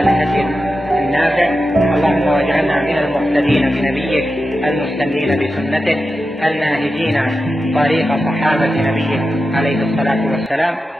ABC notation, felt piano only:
X:1
M:3/4
L:1/16
Q:1/4=104
K:Ador
V:1 name="Felt piano"
g6 f6 | e3 c z8 | z4 c3 A B3 A | G8- G2 z2 |
z12 | z12 |]
V:2 name="Felt piano"
B,,,2 G,2 d2 G2 d2 D2 | B,,,2 G,2 d2 G2 d2 D2 | C,,2 G,4 G2 C2 E2 | G,,2 A,2 B2 A2 B2 D2 |
(3A,,2 C2 E,2 (3C2 E,2 A,2 (3E,2 A,2 E,2 | (3A,,2 C2 E,2 (3C2 E,2 A,2 (3E,2 A,2 E,2 |]